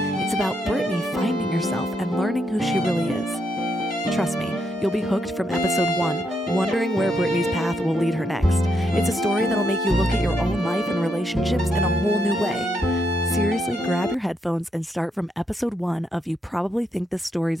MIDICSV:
0, 0, Header, 1, 4, 480
1, 0, Start_track
1, 0, Key_signature, -2, "major"
1, 0, Tempo, 486224
1, 1124, Time_signature, 3, 2, 24, 8
1, 13963, End_track
2, 0, Start_track
2, 0, Title_t, "Violin"
2, 0, Program_c, 0, 40
2, 0, Note_on_c, 0, 81, 86
2, 150, Note_off_c, 0, 81, 0
2, 158, Note_on_c, 0, 79, 91
2, 409, Note_on_c, 0, 77, 75
2, 424, Note_off_c, 0, 79, 0
2, 656, Note_on_c, 0, 75, 79
2, 671, Note_off_c, 0, 77, 0
2, 903, Note_on_c, 0, 74, 80
2, 918, Note_off_c, 0, 75, 0
2, 1133, Note_off_c, 0, 74, 0
2, 1149, Note_on_c, 0, 72, 62
2, 1203, Note_on_c, 0, 70, 60
2, 1218, Note_off_c, 0, 72, 0
2, 1278, Note_on_c, 0, 72, 62
2, 1293, Note_off_c, 0, 70, 0
2, 2095, Note_off_c, 0, 72, 0
2, 2561, Note_on_c, 0, 79, 84
2, 2812, Note_on_c, 0, 77, 66
2, 2827, Note_off_c, 0, 79, 0
2, 3053, Note_off_c, 0, 77, 0
2, 3062, Note_on_c, 0, 74, 61
2, 3300, Note_on_c, 0, 79, 80
2, 3315, Note_off_c, 0, 74, 0
2, 3858, Note_on_c, 0, 77, 92
2, 3873, Note_off_c, 0, 79, 0
2, 4021, Note_on_c, 0, 75, 85
2, 4036, Note_off_c, 0, 77, 0
2, 4251, Note_off_c, 0, 75, 0
2, 4275, Note_on_c, 0, 74, 67
2, 4514, Note_on_c, 0, 75, 59
2, 4529, Note_off_c, 0, 74, 0
2, 5209, Note_off_c, 0, 75, 0
2, 5444, Note_on_c, 0, 77, 111
2, 6116, Note_off_c, 0, 77, 0
2, 6230, Note_on_c, 0, 75, 77
2, 6393, Note_on_c, 0, 77, 80
2, 6408, Note_off_c, 0, 75, 0
2, 6636, Note_on_c, 0, 70, 105
2, 6651, Note_off_c, 0, 77, 0
2, 8079, Note_off_c, 0, 70, 0
2, 8318, Note_on_c, 0, 72, 59
2, 8548, Note_on_c, 0, 79, 68
2, 8563, Note_off_c, 0, 72, 0
2, 8774, Note_off_c, 0, 79, 0
2, 8780, Note_on_c, 0, 77, 68
2, 9016, Note_off_c, 0, 77, 0
2, 9031, Note_on_c, 0, 79, 85
2, 9263, Note_on_c, 0, 81, 88
2, 9278, Note_off_c, 0, 79, 0
2, 9740, Note_on_c, 0, 82, 102
2, 9755, Note_off_c, 0, 81, 0
2, 9988, Note_on_c, 0, 77, 80
2, 10003, Note_off_c, 0, 82, 0
2, 10237, Note_on_c, 0, 74, 55
2, 10252, Note_off_c, 0, 77, 0
2, 10323, Note_on_c, 0, 72, 51
2, 10338, Note_off_c, 0, 74, 0
2, 10387, Note_on_c, 0, 74, 82
2, 10402, Note_off_c, 0, 72, 0
2, 10965, Note_off_c, 0, 74, 0
2, 11443, Note_on_c, 0, 82, 80
2, 11497, Note_off_c, 0, 82, 0
2, 11562, Note_on_c, 0, 81, 106
2, 11898, Note_off_c, 0, 81, 0
2, 11904, Note_on_c, 0, 81, 88
2, 12162, Note_on_c, 0, 82, 99
2, 12177, Note_off_c, 0, 81, 0
2, 12383, Note_off_c, 0, 82, 0
2, 12389, Note_on_c, 0, 78, 97
2, 12586, Note_on_c, 0, 82, 74
2, 12601, Note_off_c, 0, 78, 0
2, 12639, Note_on_c, 0, 81, 96
2, 12654, Note_off_c, 0, 82, 0
2, 13341, Note_on_c, 0, 79, 76
2, 13356, Note_off_c, 0, 81, 0
2, 13565, Note_on_c, 0, 77, 77
2, 13580, Note_off_c, 0, 79, 0
2, 13954, Note_off_c, 0, 77, 0
2, 13963, End_track
3, 0, Start_track
3, 0, Title_t, "Nylon-string guitar"
3, 0, Program_c, 1, 24
3, 0, Note_on_c, 1, 43, 68
3, 0, Note_on_c, 1, 50, 75
3, 0, Note_on_c, 1, 55, 72
3, 0, Note_on_c, 1, 58, 68
3, 0, Note_on_c, 1, 62, 74
3, 0, Note_on_c, 1, 69, 74
3, 153, Note_off_c, 1, 58, 0
3, 157, Note_off_c, 1, 55, 0
3, 160, Note_off_c, 1, 43, 0
3, 161, Note_off_c, 1, 62, 0
3, 161, Note_on_c, 1, 55, 56
3, 163, Note_off_c, 1, 50, 0
3, 165, Note_on_c, 1, 58, 55
3, 168, Note_off_c, 1, 69, 0
3, 172, Note_on_c, 1, 69, 57
3, 173, Note_on_c, 1, 62, 60
3, 385, Note_off_c, 1, 69, 0
3, 392, Note_off_c, 1, 62, 0
3, 397, Note_on_c, 1, 69, 44
3, 401, Note_off_c, 1, 58, 0
3, 403, Note_off_c, 1, 55, 0
3, 403, Note_on_c, 1, 62, 35
3, 413, Note_on_c, 1, 58, 41
3, 420, Note_on_c, 1, 55, 36
3, 623, Note_off_c, 1, 55, 0
3, 626, Note_off_c, 1, 58, 0
3, 631, Note_off_c, 1, 62, 0
3, 635, Note_on_c, 1, 55, 49
3, 638, Note_on_c, 1, 58, 48
3, 640, Note_off_c, 1, 69, 0
3, 643, Note_on_c, 1, 62, 57
3, 652, Note_on_c, 1, 69, 64
3, 1103, Note_off_c, 1, 55, 0
3, 1110, Note_on_c, 1, 53, 67
3, 1111, Note_off_c, 1, 58, 0
3, 1112, Note_off_c, 1, 69, 0
3, 1115, Note_on_c, 1, 55, 59
3, 1115, Note_on_c, 1, 60, 74
3, 1116, Note_off_c, 1, 62, 0
3, 1120, Note_on_c, 1, 65, 71
3, 1124, Note_on_c, 1, 69, 73
3, 1588, Note_off_c, 1, 55, 0
3, 1593, Note_off_c, 1, 60, 0
3, 1600, Note_on_c, 1, 55, 54
3, 1603, Note_off_c, 1, 69, 0
3, 1604, Note_on_c, 1, 60, 48
3, 1606, Note_off_c, 1, 65, 0
3, 1610, Note_on_c, 1, 65, 62
3, 1614, Note_on_c, 1, 69, 58
3, 1629, Note_off_c, 1, 53, 0
3, 2069, Note_off_c, 1, 55, 0
3, 2074, Note_off_c, 1, 60, 0
3, 2081, Note_off_c, 1, 65, 0
3, 2081, Note_on_c, 1, 55, 54
3, 2082, Note_off_c, 1, 69, 0
3, 2086, Note_on_c, 1, 60, 63
3, 2093, Note_on_c, 1, 65, 57
3, 2094, Note_on_c, 1, 69, 64
3, 2553, Note_off_c, 1, 55, 0
3, 2556, Note_on_c, 1, 53, 73
3, 2558, Note_on_c, 1, 46, 72
3, 2558, Note_on_c, 1, 50, 66
3, 2559, Note_off_c, 1, 60, 0
3, 2563, Note_off_c, 1, 69, 0
3, 2563, Note_on_c, 1, 58, 76
3, 2565, Note_off_c, 1, 65, 0
3, 2567, Note_on_c, 1, 70, 75
3, 2569, Note_on_c, 1, 62, 75
3, 3030, Note_off_c, 1, 53, 0
3, 3040, Note_off_c, 1, 62, 0
3, 3042, Note_on_c, 1, 53, 41
3, 3046, Note_off_c, 1, 46, 0
3, 3046, Note_off_c, 1, 50, 0
3, 3046, Note_off_c, 1, 58, 0
3, 3050, Note_on_c, 1, 58, 64
3, 3052, Note_on_c, 1, 62, 61
3, 3062, Note_off_c, 1, 70, 0
3, 3066, Note_on_c, 1, 70, 52
3, 3508, Note_off_c, 1, 53, 0
3, 3514, Note_off_c, 1, 58, 0
3, 3519, Note_off_c, 1, 62, 0
3, 3520, Note_on_c, 1, 53, 57
3, 3526, Note_off_c, 1, 70, 0
3, 3526, Note_on_c, 1, 58, 49
3, 3531, Note_on_c, 1, 62, 56
3, 3538, Note_on_c, 1, 70, 54
3, 3739, Note_off_c, 1, 70, 0
3, 3742, Note_off_c, 1, 62, 0
3, 3745, Note_off_c, 1, 58, 0
3, 3751, Note_on_c, 1, 70, 39
3, 3753, Note_off_c, 1, 53, 0
3, 3754, Note_on_c, 1, 62, 36
3, 3757, Note_on_c, 1, 58, 31
3, 3765, Note_on_c, 1, 53, 37
3, 3984, Note_off_c, 1, 58, 0
3, 3992, Note_off_c, 1, 70, 0
3, 3993, Note_off_c, 1, 53, 0
3, 3996, Note_on_c, 1, 55, 64
3, 3996, Note_on_c, 1, 58, 81
3, 3998, Note_off_c, 1, 62, 0
3, 3999, Note_on_c, 1, 51, 81
3, 4002, Note_on_c, 1, 63, 78
3, 4004, Note_on_c, 1, 70, 77
3, 4450, Note_off_c, 1, 58, 0
3, 4451, Note_off_c, 1, 55, 0
3, 4455, Note_off_c, 1, 70, 0
3, 4455, Note_on_c, 1, 55, 55
3, 4459, Note_off_c, 1, 63, 0
3, 4462, Note_on_c, 1, 58, 57
3, 4467, Note_on_c, 1, 70, 62
3, 4471, Note_on_c, 1, 63, 61
3, 4476, Note_off_c, 1, 51, 0
3, 4928, Note_off_c, 1, 55, 0
3, 4939, Note_on_c, 1, 55, 52
3, 4940, Note_off_c, 1, 58, 0
3, 4940, Note_off_c, 1, 63, 0
3, 4948, Note_off_c, 1, 70, 0
3, 4951, Note_on_c, 1, 58, 55
3, 4951, Note_on_c, 1, 63, 47
3, 4958, Note_on_c, 1, 70, 60
3, 5165, Note_off_c, 1, 70, 0
3, 5171, Note_off_c, 1, 63, 0
3, 5177, Note_on_c, 1, 70, 41
3, 5178, Note_off_c, 1, 58, 0
3, 5183, Note_on_c, 1, 63, 42
3, 5185, Note_off_c, 1, 55, 0
3, 5190, Note_on_c, 1, 58, 38
3, 5419, Note_on_c, 1, 53, 89
3, 5422, Note_off_c, 1, 70, 0
3, 5425, Note_off_c, 1, 63, 0
3, 5426, Note_off_c, 1, 58, 0
3, 5430, Note_on_c, 1, 60, 86
3, 5431, Note_on_c, 1, 67, 73
3, 5442, Note_on_c, 1, 69, 73
3, 5908, Note_off_c, 1, 60, 0
3, 5909, Note_off_c, 1, 67, 0
3, 5914, Note_off_c, 1, 53, 0
3, 5914, Note_off_c, 1, 69, 0
3, 5918, Note_on_c, 1, 53, 54
3, 5929, Note_on_c, 1, 67, 73
3, 5931, Note_on_c, 1, 60, 50
3, 5939, Note_on_c, 1, 69, 63
3, 6139, Note_off_c, 1, 69, 0
3, 6147, Note_off_c, 1, 67, 0
3, 6151, Note_on_c, 1, 69, 38
3, 6153, Note_off_c, 1, 53, 0
3, 6158, Note_on_c, 1, 67, 42
3, 6160, Note_off_c, 1, 60, 0
3, 6170, Note_on_c, 1, 60, 39
3, 6372, Note_off_c, 1, 60, 0
3, 6378, Note_off_c, 1, 67, 0
3, 6381, Note_on_c, 1, 53, 54
3, 6384, Note_on_c, 1, 60, 56
3, 6387, Note_off_c, 1, 69, 0
3, 6390, Note_on_c, 1, 67, 52
3, 6399, Note_on_c, 1, 69, 59
3, 6612, Note_off_c, 1, 69, 0
3, 6624, Note_on_c, 1, 69, 46
3, 6625, Note_off_c, 1, 53, 0
3, 6626, Note_off_c, 1, 67, 0
3, 6627, Note_off_c, 1, 60, 0
3, 6638, Note_on_c, 1, 67, 33
3, 6639, Note_on_c, 1, 60, 38
3, 6866, Note_off_c, 1, 69, 0
3, 6870, Note_off_c, 1, 60, 0
3, 6871, Note_on_c, 1, 46, 62
3, 6872, Note_off_c, 1, 67, 0
3, 6874, Note_on_c, 1, 50, 68
3, 6874, Note_on_c, 1, 58, 84
3, 6875, Note_on_c, 1, 53, 63
3, 6876, Note_on_c, 1, 62, 75
3, 6882, Note_on_c, 1, 70, 65
3, 7342, Note_off_c, 1, 58, 0
3, 7345, Note_off_c, 1, 53, 0
3, 7349, Note_on_c, 1, 53, 57
3, 7350, Note_off_c, 1, 46, 0
3, 7351, Note_off_c, 1, 62, 0
3, 7351, Note_off_c, 1, 70, 0
3, 7352, Note_off_c, 1, 50, 0
3, 7354, Note_on_c, 1, 58, 59
3, 7363, Note_on_c, 1, 62, 64
3, 7363, Note_on_c, 1, 70, 66
3, 7817, Note_off_c, 1, 58, 0
3, 7819, Note_off_c, 1, 53, 0
3, 7823, Note_on_c, 1, 53, 59
3, 7825, Note_off_c, 1, 62, 0
3, 7829, Note_off_c, 1, 70, 0
3, 7829, Note_on_c, 1, 58, 58
3, 7837, Note_on_c, 1, 62, 65
3, 7841, Note_on_c, 1, 70, 58
3, 8052, Note_off_c, 1, 70, 0
3, 8060, Note_off_c, 1, 62, 0
3, 8064, Note_off_c, 1, 58, 0
3, 8064, Note_on_c, 1, 70, 38
3, 8070, Note_off_c, 1, 53, 0
3, 8072, Note_on_c, 1, 62, 40
3, 8076, Note_on_c, 1, 58, 36
3, 8084, Note_on_c, 1, 53, 39
3, 8300, Note_off_c, 1, 53, 0
3, 8311, Note_off_c, 1, 70, 0
3, 8312, Note_on_c, 1, 53, 57
3, 8315, Note_off_c, 1, 62, 0
3, 8317, Note_off_c, 1, 58, 0
3, 8318, Note_on_c, 1, 55, 75
3, 8325, Note_on_c, 1, 65, 73
3, 8326, Note_on_c, 1, 60, 72
3, 8327, Note_on_c, 1, 69, 74
3, 8786, Note_off_c, 1, 55, 0
3, 8795, Note_off_c, 1, 60, 0
3, 8798, Note_on_c, 1, 55, 50
3, 8802, Note_off_c, 1, 65, 0
3, 8803, Note_off_c, 1, 69, 0
3, 8806, Note_on_c, 1, 65, 54
3, 8807, Note_on_c, 1, 60, 52
3, 8815, Note_on_c, 1, 69, 58
3, 8827, Note_off_c, 1, 53, 0
3, 9030, Note_off_c, 1, 69, 0
3, 9035, Note_off_c, 1, 65, 0
3, 9042, Note_on_c, 1, 69, 38
3, 9043, Note_off_c, 1, 55, 0
3, 9047, Note_off_c, 1, 60, 0
3, 9047, Note_on_c, 1, 65, 42
3, 9060, Note_on_c, 1, 60, 30
3, 9274, Note_off_c, 1, 65, 0
3, 9278, Note_on_c, 1, 55, 57
3, 9279, Note_off_c, 1, 60, 0
3, 9282, Note_off_c, 1, 69, 0
3, 9286, Note_on_c, 1, 65, 55
3, 9291, Note_on_c, 1, 60, 55
3, 9294, Note_on_c, 1, 69, 64
3, 9512, Note_off_c, 1, 69, 0
3, 9517, Note_off_c, 1, 65, 0
3, 9524, Note_off_c, 1, 55, 0
3, 9524, Note_on_c, 1, 69, 48
3, 9529, Note_on_c, 1, 65, 30
3, 9531, Note_off_c, 1, 60, 0
3, 9541, Note_on_c, 1, 60, 35
3, 9767, Note_off_c, 1, 69, 0
3, 9770, Note_off_c, 1, 60, 0
3, 9770, Note_off_c, 1, 65, 0
3, 9771, Note_on_c, 1, 46, 68
3, 9772, Note_on_c, 1, 50, 70
3, 9774, Note_on_c, 1, 53, 84
3, 9774, Note_on_c, 1, 58, 69
3, 9776, Note_on_c, 1, 62, 84
3, 9781, Note_on_c, 1, 70, 76
3, 10237, Note_off_c, 1, 53, 0
3, 10237, Note_off_c, 1, 62, 0
3, 10241, Note_on_c, 1, 53, 52
3, 10242, Note_off_c, 1, 58, 0
3, 10246, Note_on_c, 1, 58, 67
3, 10249, Note_on_c, 1, 62, 54
3, 10251, Note_off_c, 1, 46, 0
3, 10252, Note_off_c, 1, 50, 0
3, 10258, Note_off_c, 1, 70, 0
3, 10262, Note_on_c, 1, 70, 58
3, 10481, Note_off_c, 1, 70, 0
3, 10485, Note_off_c, 1, 53, 0
3, 10488, Note_off_c, 1, 58, 0
3, 10489, Note_off_c, 1, 62, 0
3, 10493, Note_on_c, 1, 70, 51
3, 10500, Note_on_c, 1, 62, 33
3, 10502, Note_on_c, 1, 58, 39
3, 10509, Note_on_c, 1, 53, 34
3, 10706, Note_off_c, 1, 53, 0
3, 10718, Note_on_c, 1, 53, 50
3, 10719, Note_off_c, 1, 58, 0
3, 10720, Note_off_c, 1, 62, 0
3, 10725, Note_off_c, 1, 70, 0
3, 10730, Note_on_c, 1, 58, 47
3, 10732, Note_on_c, 1, 62, 59
3, 10736, Note_on_c, 1, 70, 67
3, 11206, Note_off_c, 1, 58, 0
3, 11207, Note_off_c, 1, 62, 0
3, 11210, Note_off_c, 1, 70, 0
3, 11210, Note_on_c, 1, 51, 77
3, 11212, Note_off_c, 1, 53, 0
3, 11216, Note_on_c, 1, 54, 78
3, 11218, Note_on_c, 1, 58, 94
3, 11222, Note_on_c, 1, 65, 92
3, 11225, Note_on_c, 1, 70, 75
3, 11669, Note_off_c, 1, 54, 0
3, 11678, Note_off_c, 1, 58, 0
3, 11681, Note_on_c, 1, 54, 59
3, 11682, Note_off_c, 1, 70, 0
3, 11688, Note_off_c, 1, 51, 0
3, 11689, Note_off_c, 1, 65, 0
3, 11690, Note_on_c, 1, 58, 60
3, 11693, Note_on_c, 1, 65, 69
3, 11694, Note_on_c, 1, 70, 73
3, 12160, Note_off_c, 1, 54, 0
3, 12163, Note_off_c, 1, 58, 0
3, 12169, Note_off_c, 1, 70, 0
3, 12172, Note_on_c, 1, 54, 54
3, 12175, Note_off_c, 1, 65, 0
3, 12175, Note_on_c, 1, 58, 66
3, 12179, Note_on_c, 1, 65, 63
3, 12186, Note_on_c, 1, 70, 69
3, 12646, Note_off_c, 1, 54, 0
3, 12647, Note_off_c, 1, 58, 0
3, 12650, Note_on_c, 1, 53, 64
3, 12653, Note_off_c, 1, 70, 0
3, 12655, Note_on_c, 1, 60, 71
3, 12656, Note_off_c, 1, 65, 0
3, 12660, Note_on_c, 1, 65, 78
3, 12662, Note_on_c, 1, 69, 88
3, 13109, Note_off_c, 1, 53, 0
3, 13120, Note_off_c, 1, 60, 0
3, 13121, Note_on_c, 1, 53, 58
3, 13123, Note_off_c, 1, 65, 0
3, 13129, Note_off_c, 1, 69, 0
3, 13132, Note_on_c, 1, 60, 61
3, 13135, Note_on_c, 1, 65, 58
3, 13140, Note_on_c, 1, 69, 51
3, 13588, Note_off_c, 1, 53, 0
3, 13598, Note_off_c, 1, 60, 0
3, 13599, Note_off_c, 1, 65, 0
3, 13599, Note_on_c, 1, 53, 54
3, 13608, Note_off_c, 1, 69, 0
3, 13610, Note_on_c, 1, 60, 53
3, 13611, Note_on_c, 1, 65, 50
3, 13620, Note_on_c, 1, 69, 44
3, 13837, Note_off_c, 1, 69, 0
3, 13847, Note_off_c, 1, 65, 0
3, 13848, Note_on_c, 1, 69, 39
3, 13849, Note_off_c, 1, 53, 0
3, 13849, Note_off_c, 1, 60, 0
3, 13859, Note_on_c, 1, 65, 33
3, 13861, Note_on_c, 1, 60, 33
3, 13963, Note_off_c, 1, 60, 0
3, 13963, Note_off_c, 1, 65, 0
3, 13963, Note_off_c, 1, 69, 0
3, 13963, End_track
4, 0, Start_track
4, 0, Title_t, "Upright bass"
4, 0, Program_c, 2, 32
4, 8320, Note_on_c, 2, 41, 98
4, 8949, Note_off_c, 2, 41, 0
4, 9773, Note_on_c, 2, 34, 79
4, 10395, Note_off_c, 2, 34, 0
4, 11205, Note_on_c, 2, 39, 80
4, 11829, Note_off_c, 2, 39, 0
4, 12653, Note_on_c, 2, 41, 77
4, 13277, Note_off_c, 2, 41, 0
4, 13963, End_track
0, 0, End_of_file